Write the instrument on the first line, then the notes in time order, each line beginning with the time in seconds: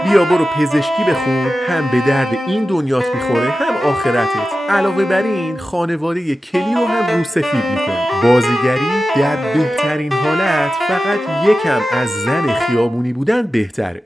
tenor saxophone
0.08 F4
0.31 E4
0.71 D4
0.78 E4
1.12 C4
1.44 B3
1.68 C4
3.00 B3
3.14 C4
3.35 D#4
3.48 E4
3.68 F4
3.82 G4
4.04 F4
4.16 G4
4.38 E4
4.51 D4
4.72 C#4
4.85 C4
6.54 C#4
6.75 E4
6.87 F4
7.08 A3
7.42 D4
7.54 C4
7.76 D4
7.88 E4
8.09 G4
8.22 A#4
8.43 G#4
8.56 G4
8.75 G#4
8.89 A4
9.10 E4
9.23 C4
9.43 A3
9.57 B3
9.78 D4
10.11 G4
10.24 F4
10.45 D#4
10.58 E4
10.80 F4
10.92 G4
11.13 C4
11.26 E4
11.46 G4
11.58 A4
11.80 C5
11.92 A#4
12.27 G4
12.47 E4
12.60 F4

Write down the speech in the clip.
بیا برو پزشکی بخون هم به درد این دنیات می‌خوره هم آخرتت. علاوه بر این خانواده کلی رو هم رو سفید می‌کنی. بازیگری در بهترین حالت فقط یکم از زن خیابونی بودن بهتره.